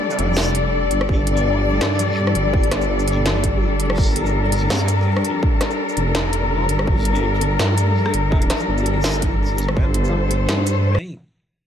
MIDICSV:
0, 0, Header, 1, 4, 480
1, 0, Start_track
1, 0, Key_signature, -2, "minor"
1, 0, Tempo, 361446
1, 1446, Time_signature, 4, 2, 24, 8
1, 14592, End_track
2, 0, Start_track
2, 0, Title_t, "Cello section"
2, 0, Program_c, 0, 48
2, 0, Note_on_c, 0, 55, 88
2, 0, Note_on_c, 0, 62, 76
2, 0, Note_on_c, 0, 69, 78
2, 0, Note_on_c, 0, 74, 96
2, 5259, Note_off_c, 0, 74, 0
2, 5285, Note_on_c, 0, 70, 92
2, 12939, Note_off_c, 0, 70, 0
2, 12972, Note_on_c, 0, 72, 99
2, 14592, Note_off_c, 0, 55, 0
2, 14592, Note_off_c, 0, 62, 0
2, 14592, Note_off_c, 0, 69, 0
2, 14592, Note_off_c, 0, 72, 0
2, 14592, End_track
3, 0, Start_track
3, 0, Title_t, "Detuned saw bass"
3, 0, Program_c, 1, 39
3, 246, Note_on_c, 1, 29, 98
3, 1189, Note_off_c, 1, 29, 0
3, 1207, Note_on_c, 1, 31, 106
3, 1429, Note_off_c, 1, 31, 0
3, 1448, Note_on_c, 1, 31, 102
3, 2390, Note_off_c, 1, 31, 0
3, 2407, Note_on_c, 1, 43, 100
3, 3110, Note_off_c, 1, 43, 0
3, 3126, Note_on_c, 1, 31, 100
3, 3829, Note_off_c, 1, 31, 0
3, 3845, Note_on_c, 1, 31, 96
3, 4549, Note_off_c, 1, 31, 0
3, 4567, Note_on_c, 1, 31, 101
3, 5269, Note_off_c, 1, 31, 0
3, 5285, Note_on_c, 1, 31, 97
3, 6229, Note_off_c, 1, 31, 0
3, 6246, Note_on_c, 1, 43, 99
3, 6949, Note_off_c, 1, 43, 0
3, 7926, Note_on_c, 1, 29, 94
3, 8869, Note_off_c, 1, 29, 0
3, 8887, Note_on_c, 1, 31, 102
3, 9110, Note_off_c, 1, 31, 0
3, 9128, Note_on_c, 1, 31, 99
3, 10070, Note_off_c, 1, 31, 0
3, 10085, Note_on_c, 1, 43, 99
3, 10788, Note_off_c, 1, 43, 0
3, 10807, Note_on_c, 1, 31, 100
3, 11269, Note_off_c, 1, 31, 0
3, 11526, Note_on_c, 1, 31, 98
3, 12469, Note_off_c, 1, 31, 0
3, 12484, Note_on_c, 1, 31, 102
3, 12948, Note_off_c, 1, 31, 0
3, 12969, Note_on_c, 1, 31, 98
3, 13910, Note_off_c, 1, 31, 0
3, 13926, Note_on_c, 1, 43, 95
3, 14592, Note_off_c, 1, 43, 0
3, 14592, End_track
4, 0, Start_track
4, 0, Title_t, "Drums"
4, 140, Note_on_c, 9, 82, 39
4, 248, Note_on_c, 9, 42, 68
4, 273, Note_off_c, 9, 82, 0
4, 381, Note_off_c, 9, 42, 0
4, 487, Note_on_c, 9, 38, 123
4, 620, Note_off_c, 9, 38, 0
4, 728, Note_on_c, 9, 42, 76
4, 860, Note_off_c, 9, 42, 0
4, 1207, Note_on_c, 9, 42, 64
4, 1340, Note_off_c, 9, 42, 0
4, 1341, Note_on_c, 9, 37, 79
4, 1447, Note_on_c, 9, 36, 112
4, 1474, Note_off_c, 9, 37, 0
4, 1580, Note_off_c, 9, 36, 0
4, 1686, Note_on_c, 9, 42, 77
4, 1819, Note_off_c, 9, 42, 0
4, 1819, Note_on_c, 9, 82, 39
4, 1951, Note_off_c, 9, 82, 0
4, 2405, Note_on_c, 9, 37, 64
4, 2405, Note_on_c, 9, 38, 118
4, 2538, Note_off_c, 9, 37, 0
4, 2538, Note_off_c, 9, 38, 0
4, 2646, Note_on_c, 9, 42, 80
4, 2646, Note_on_c, 9, 82, 71
4, 2779, Note_off_c, 9, 42, 0
4, 2779, Note_off_c, 9, 82, 0
4, 3018, Note_on_c, 9, 37, 65
4, 3123, Note_on_c, 9, 42, 67
4, 3150, Note_off_c, 9, 37, 0
4, 3256, Note_off_c, 9, 42, 0
4, 3367, Note_on_c, 9, 36, 119
4, 3499, Note_on_c, 9, 42, 37
4, 3500, Note_off_c, 9, 36, 0
4, 3605, Note_off_c, 9, 42, 0
4, 3605, Note_on_c, 9, 37, 85
4, 3605, Note_on_c, 9, 38, 60
4, 3605, Note_on_c, 9, 42, 81
4, 3738, Note_off_c, 9, 37, 0
4, 3738, Note_off_c, 9, 38, 0
4, 3738, Note_off_c, 9, 42, 0
4, 3738, Note_on_c, 9, 82, 39
4, 3871, Note_off_c, 9, 82, 0
4, 3978, Note_on_c, 9, 82, 38
4, 4085, Note_on_c, 9, 42, 71
4, 4111, Note_off_c, 9, 82, 0
4, 4217, Note_off_c, 9, 42, 0
4, 4324, Note_on_c, 9, 38, 118
4, 4457, Note_off_c, 9, 38, 0
4, 4564, Note_on_c, 9, 42, 82
4, 4566, Note_on_c, 9, 36, 61
4, 4697, Note_off_c, 9, 42, 0
4, 4699, Note_off_c, 9, 36, 0
4, 5042, Note_on_c, 9, 42, 65
4, 5174, Note_off_c, 9, 42, 0
4, 5177, Note_on_c, 9, 37, 81
4, 5286, Note_on_c, 9, 36, 121
4, 5310, Note_off_c, 9, 37, 0
4, 5418, Note_off_c, 9, 36, 0
4, 5524, Note_on_c, 9, 42, 86
4, 5656, Note_off_c, 9, 42, 0
4, 5660, Note_on_c, 9, 82, 38
4, 5793, Note_off_c, 9, 82, 0
4, 6005, Note_on_c, 9, 42, 73
4, 6138, Note_off_c, 9, 42, 0
4, 6245, Note_on_c, 9, 37, 68
4, 6245, Note_on_c, 9, 38, 126
4, 6378, Note_off_c, 9, 37, 0
4, 6378, Note_off_c, 9, 38, 0
4, 6486, Note_on_c, 9, 42, 84
4, 6486, Note_on_c, 9, 82, 69
4, 6618, Note_off_c, 9, 42, 0
4, 6618, Note_off_c, 9, 82, 0
4, 6860, Note_on_c, 9, 37, 65
4, 6966, Note_on_c, 9, 42, 68
4, 6993, Note_off_c, 9, 37, 0
4, 7099, Note_off_c, 9, 42, 0
4, 7207, Note_on_c, 9, 36, 127
4, 7340, Note_off_c, 9, 36, 0
4, 7447, Note_on_c, 9, 37, 81
4, 7447, Note_on_c, 9, 38, 66
4, 7447, Note_on_c, 9, 42, 86
4, 7580, Note_off_c, 9, 37, 0
4, 7580, Note_off_c, 9, 38, 0
4, 7580, Note_off_c, 9, 42, 0
4, 7581, Note_on_c, 9, 82, 37
4, 7714, Note_off_c, 9, 82, 0
4, 7822, Note_on_c, 9, 82, 35
4, 7927, Note_on_c, 9, 42, 73
4, 7955, Note_off_c, 9, 82, 0
4, 8059, Note_off_c, 9, 42, 0
4, 8164, Note_on_c, 9, 38, 127
4, 8297, Note_off_c, 9, 38, 0
4, 8406, Note_on_c, 9, 42, 82
4, 8538, Note_off_c, 9, 42, 0
4, 8885, Note_on_c, 9, 42, 71
4, 9018, Note_off_c, 9, 42, 0
4, 9019, Note_on_c, 9, 37, 81
4, 9128, Note_on_c, 9, 36, 127
4, 9152, Note_off_c, 9, 37, 0
4, 9261, Note_off_c, 9, 36, 0
4, 9366, Note_on_c, 9, 42, 82
4, 9498, Note_off_c, 9, 42, 0
4, 9501, Note_on_c, 9, 82, 37
4, 9634, Note_off_c, 9, 82, 0
4, 9845, Note_on_c, 9, 42, 74
4, 9978, Note_off_c, 9, 42, 0
4, 10085, Note_on_c, 9, 37, 66
4, 10085, Note_on_c, 9, 38, 127
4, 10218, Note_off_c, 9, 37, 0
4, 10218, Note_off_c, 9, 38, 0
4, 10326, Note_on_c, 9, 42, 82
4, 10326, Note_on_c, 9, 82, 67
4, 10459, Note_off_c, 9, 42, 0
4, 10459, Note_off_c, 9, 82, 0
4, 10700, Note_on_c, 9, 37, 64
4, 10806, Note_on_c, 9, 42, 67
4, 10832, Note_off_c, 9, 37, 0
4, 10938, Note_off_c, 9, 42, 0
4, 11049, Note_on_c, 9, 36, 126
4, 11178, Note_on_c, 9, 42, 37
4, 11182, Note_off_c, 9, 36, 0
4, 11287, Note_off_c, 9, 42, 0
4, 11287, Note_on_c, 9, 37, 73
4, 11287, Note_on_c, 9, 38, 62
4, 11287, Note_on_c, 9, 42, 79
4, 11420, Note_off_c, 9, 37, 0
4, 11420, Note_off_c, 9, 38, 0
4, 11420, Note_off_c, 9, 42, 0
4, 11420, Note_on_c, 9, 82, 37
4, 11553, Note_off_c, 9, 82, 0
4, 11660, Note_on_c, 9, 82, 36
4, 11766, Note_on_c, 9, 42, 67
4, 11793, Note_off_c, 9, 82, 0
4, 11898, Note_off_c, 9, 42, 0
4, 12006, Note_on_c, 9, 38, 127
4, 12138, Note_off_c, 9, 38, 0
4, 12247, Note_on_c, 9, 42, 78
4, 12250, Note_on_c, 9, 36, 63
4, 12380, Note_off_c, 9, 42, 0
4, 12382, Note_off_c, 9, 36, 0
4, 12727, Note_on_c, 9, 42, 68
4, 12859, Note_off_c, 9, 42, 0
4, 12861, Note_on_c, 9, 37, 77
4, 12969, Note_on_c, 9, 36, 124
4, 12994, Note_off_c, 9, 37, 0
4, 13102, Note_off_c, 9, 36, 0
4, 13205, Note_on_c, 9, 42, 77
4, 13338, Note_off_c, 9, 42, 0
4, 13341, Note_on_c, 9, 82, 38
4, 13474, Note_off_c, 9, 82, 0
4, 13688, Note_on_c, 9, 42, 68
4, 13820, Note_off_c, 9, 42, 0
4, 13926, Note_on_c, 9, 37, 61
4, 13926, Note_on_c, 9, 38, 125
4, 14058, Note_off_c, 9, 37, 0
4, 14058, Note_off_c, 9, 38, 0
4, 14165, Note_on_c, 9, 42, 78
4, 14165, Note_on_c, 9, 82, 68
4, 14298, Note_off_c, 9, 42, 0
4, 14298, Note_off_c, 9, 82, 0
4, 14540, Note_on_c, 9, 37, 60
4, 14592, Note_off_c, 9, 37, 0
4, 14592, End_track
0, 0, End_of_file